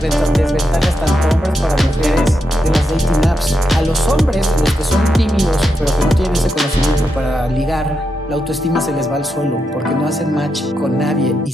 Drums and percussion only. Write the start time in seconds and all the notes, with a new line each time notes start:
0.01 closed hi-hat
0.11 open hi-hat, shaker
0.25 closed hi-hat, shaker
0.35 kick, closed hi-hat, shaker
0.49 closed hi-hat
0.59 open hi-hat, shaker
0.74 shaker
0.83 kick, clap, closed hi-hat, shaker
0.97 closed hi-hat
1.07 open hi-hat, shaker
1.22 shaker
1.31 kick, closed hi-hat, shaker
1.45 closed hi-hat
1.55 open hi-hat, shaker
1.70 shaker
1.79 kick, clap, closed hi-hat, shaker
1.93 closed hi-hat
2.03 open hi-hat, shaker
2.17 closed hi-hat, shaker
2.27 kick, closed hi-hat, shaker
2.41 closed hi-hat
2.51 open hi-hat, shaker
2.66 shaker
2.75 kick, clap, closed hi-hat, shaker
2.89 closed hi-hat
2.99 open hi-hat, shaker
3.14 shaker
3.23 kick, closed hi-hat, shaker
3.37 closed hi-hat
3.47 open hi-hat, shaker
3.62 shaker
3.71 kick, clap, closed hi-hat, shaker
3.85 closed hi-hat
3.95 open hi-hat, shaker
4.09 closed hi-hat, shaker
4.19 kick, closed hi-hat, shaker
4.33 closed hi-hat
4.43 open hi-hat, shaker
4.58 shaker
4.67 kick, clap, closed hi-hat, shaker
4.81 closed hi-hat
4.91 open hi-hat, shaker
5.06 shaker
5.15 kick, closed hi-hat, shaker
5.29 closed hi-hat
5.39 open hi-hat, shaker
5.53 closed hi-hat, shaker
5.63 kick, clap, closed hi-hat, shaker
5.77 closed hi-hat
5.87 open hi-hat, shaker
6.01 closed hi-hat, shaker
6.11 kick, closed hi-hat, shaker
6.25 closed hi-hat
6.35 open hi-hat, shaker
6.49 closed hi-hat, shaker
6.59 clap, closed hi-hat, shaker
6.73 closed hi-hat
6.83 open hi-hat, shaker
6.97 closed hi-hat, shaker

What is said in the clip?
desventajas, tanto hombres para mujeres, de las dating apps. A los hombres, los que son tímidos, pero que no tienen ese conocimiento para ligar, la autoestima se les va al suelo porque no hacen match con nadie. Y